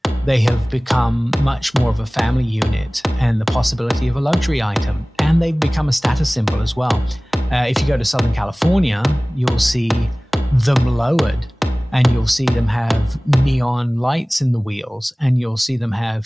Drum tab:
BD |o-o-o-o-|o-o-o-o-|o-o-o-o-|o-o-o-o-|

BD |o-o-o-o-|o-o-o-o-|o-o-o-o-|o-o-o-o-|